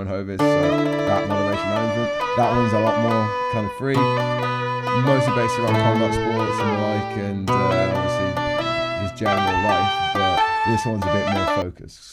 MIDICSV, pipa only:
0, 0, Header, 1, 2, 480
1, 0, Start_track
1, 0, Tempo, 896861
1, 221, Time_signature, 2, 2, 24, 8
1, 1180, Tempo, 874636
1, 3580, Tempo, 890208
1, 6299, End_track
2, 0, Start_track
2, 0, Title_t, "Pipa"
2, 0, Program_c, 0, 105
2, 211, Note_on_c, 0, 62, 59
2, 328, Note_off_c, 0, 62, 0
2, 337, Note_on_c, 0, 64, 54
2, 377, Note_off_c, 0, 64, 0
2, 385, Note_on_c, 0, 64, 42
2, 411, Note_off_c, 0, 64, 0
2, 418, Note_on_c, 0, 64, 46
2, 451, Note_off_c, 0, 64, 0
2, 457, Note_on_c, 0, 64, 41
2, 488, Note_off_c, 0, 64, 0
2, 494, Note_on_c, 0, 64, 48
2, 521, Note_off_c, 0, 64, 0
2, 527, Note_on_c, 0, 64, 43
2, 566, Note_off_c, 0, 64, 0
2, 572, Note_on_c, 0, 64, 48
2, 613, Note_off_c, 0, 64, 0
2, 619, Note_on_c, 0, 64, 43
2, 659, Note_off_c, 0, 64, 0
2, 698, Note_on_c, 0, 62, 56
2, 812, Note_off_c, 0, 62, 0
2, 815, Note_on_c, 0, 64, 54
2, 930, Note_off_c, 0, 64, 0
2, 942, Note_on_c, 0, 62, 55
2, 1162, Note_off_c, 0, 62, 0
2, 1183, Note_on_c, 0, 59, 63
2, 1293, Note_off_c, 0, 59, 0
2, 1303, Note_on_c, 0, 59, 58
2, 1525, Note_off_c, 0, 59, 0
2, 1542, Note_on_c, 0, 62, 58
2, 1653, Note_off_c, 0, 62, 0
2, 1674, Note_on_c, 0, 59, 61
2, 2004, Note_off_c, 0, 59, 0
2, 2150, Note_on_c, 0, 59, 63
2, 2254, Note_off_c, 0, 59, 0
2, 2273, Note_on_c, 0, 62, 59
2, 2376, Note_off_c, 0, 62, 0
2, 2398, Note_on_c, 0, 59, 60
2, 2611, Note_off_c, 0, 59, 0
2, 2643, Note_on_c, 0, 59, 62
2, 2742, Note_off_c, 0, 59, 0
2, 2751, Note_on_c, 0, 62, 54
2, 2855, Note_off_c, 0, 62, 0
2, 2867, Note_on_c, 0, 59, 58
2, 3084, Note_off_c, 0, 59, 0
2, 3121, Note_on_c, 0, 57, 65
2, 3220, Note_off_c, 0, 57, 0
2, 3237, Note_on_c, 0, 57, 57
2, 3452, Note_off_c, 0, 57, 0
2, 3478, Note_on_c, 0, 59, 55
2, 3583, Note_off_c, 0, 59, 0
2, 3592, Note_on_c, 0, 55, 58
2, 3930, Note_off_c, 0, 55, 0
2, 4071, Note_on_c, 0, 59, 66
2, 4183, Note_off_c, 0, 59, 0
2, 4196, Note_on_c, 0, 64, 62
2, 4306, Note_off_c, 0, 64, 0
2, 4320, Note_on_c, 0, 62, 63
2, 4537, Note_off_c, 0, 62, 0
2, 4544, Note_on_c, 0, 62, 68
2, 4659, Note_off_c, 0, 62, 0
2, 4662, Note_on_c, 0, 64, 58
2, 4889, Note_off_c, 0, 64, 0
2, 5024, Note_on_c, 0, 67, 71
2, 5080, Note_off_c, 0, 67, 0
2, 5086, Note_on_c, 0, 67, 73
2, 5139, Note_off_c, 0, 67, 0
2, 5141, Note_on_c, 0, 69, 72
2, 5255, Note_off_c, 0, 69, 0
2, 5258, Note_on_c, 0, 67, 67
2, 5487, Note_off_c, 0, 67, 0
2, 5506, Note_on_c, 0, 67, 74
2, 5619, Note_off_c, 0, 67, 0
2, 5626, Note_on_c, 0, 69, 66
2, 5848, Note_off_c, 0, 69, 0
2, 5974, Note_on_c, 0, 62, 74
2, 6144, Note_off_c, 0, 62, 0
2, 6155, Note_on_c, 0, 64, 68
2, 6213, Note_off_c, 0, 64, 0
2, 6220, Note_on_c, 0, 62, 61
2, 6299, Note_off_c, 0, 62, 0
2, 6299, End_track
0, 0, End_of_file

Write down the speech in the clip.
and Hovis. So that moderation management, that one's a lot more kind of free, mostly based around combat sports and the like, and uh, obviously just general life. But this one's a bit more focused.